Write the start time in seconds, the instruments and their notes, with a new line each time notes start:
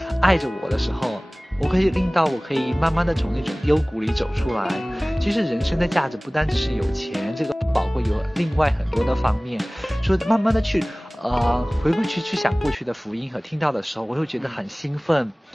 Already playing: hollow-body jazz guitar E4
0.10 analog synth bass B1, closed hi-hat
0.27 kick
0.32 hollow-body jazz guitar G#4
0.40 closed hi-hat
0.71 analog synth bass A#1, upright piano B3 D#4 E4 F#4, kick, closed hi-hat
1.02 snare, closed hi-hat
1.33 closed hi-hat
1.51 analog synth bass F#1
1.62 analog synth bass G#1, upright piano A#3 B3 D4 F#4, hollow-body jazz guitar F#4, kick, closed hi-hat
1.92 analog synth bass F#1, hollow-body jazz guitar B4, kick, snare, closed hi-hat
2.26 snare, closed hi-hat
2.53 upright piano A3 B3 D4 F4, hollow-body jazz guitar A4, closed hi-hat
2.73 analog synth bass B1, kick
2.86 analog synth bass G1, closed hi-hat
3.14 analog synth bass A1, upright piano A3 B3 D4 F4, kick, closed hi-hat
3.48 snare, closed hi-hat
3.63 kick
3.77 kick, closed hi-hat
4.07 analog synth bass F#1, hollow-body jazz guitar G#4, kick, closed hi-hat
4.37 upright piano A3 C#4 E4 G#4, kick, closed hi-hat
4.65 hollow-body jazz guitar F4
4.70 hollow-body jazz guitar F#4, snare, closed hi-hat
4.88 analog synth bass F#1
5.00 analog synth bass F#1, hollow-body jazz guitar E4, closed hi-hat
5.17 kick
5.31 closed hi-hat
5.59 analog synth bass E1, upright piano A3 C#4 E4 F4, kick, closed hi-hat
5.69 upright piano F#4
5.79 hollow-body jazz guitar D#4
5.92 snare, closed hi-hat
6.21 closed hi-hat
6.41 analog synth bass G#1
6.49 analog synth bass A1, upright piano B3 C#4, hollow-body jazz guitar F#4, kick, closed hi-hat
6.53 upright piano E4 G4, hollow-body jazz guitar G4
6.82 analog synth bass G1, kick, snare, closed hi-hat
7.14 hollow-body jazz guitar E4, snare, closed hi-hat
7.44 closed hi-hat
7.62 analog synth bass B1, kick
7.75 hollow-body jazz guitar A4, closed hi-hat
8.05 analog synth bass G1, kick, closed hi-hat
8.36 snare, closed hi-hat
8.52 analog synth bass A1, kick
8.65 analog synth bass A1, kick, closed hi-hat
8.93 analog synth bass B1, upright piano A#3 C#4, hollow-body jazz guitar A#4, kick, closed hi-hat
8.98 upright piano D#4 F#4, hollow-body jazz guitar B4
9.26 kick, closed hi-hat
9.59 snare, closed hi-hat
9.77 analog synth bass A#1
9.84 hollow-body jazz guitar C5
9.89 analog synth bass A#1, hollow-body jazz guitar C#5, closed hi-hat
10.07 kick
10.20 hollow-body jazz guitar D#5, closed hi-hat
10.50 analog synth bass G#1, kick, closed hi-hat
10.81 snare, closed hi-hat
11.11 closed hi-hat
11.30 analog synth bass E1
11.37 hollow-body jazz guitar A#4, closed hi-hat
11.42 analog synth bass F#1, upright piano A3 C#4 E4 G#4, hollow-body jazz guitar B4, kick
11.71 analog synth bass E1, kick, snare, closed hi-hat
11.93 hollow-body jazz guitar A4
12.04 snare, closed hi-hat
12.34 hollow-body jazz guitar G#4, closed hi-hat
12.52 analog synth bass A1, kick
12.61 analog synth bass F1, hollow-body jazz guitar G#4
12.65 hollow-body jazz guitar A4, closed hi-hat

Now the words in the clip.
爱着我的时候，我可以令到我可以慢慢的从那种幽谷里走出来。其实人生的价值不单只是有钱这个。宝贵有另外很多的方面，所以慢慢的去呃回过去去想过去的福音和听到的时候，我会觉得很兴奋，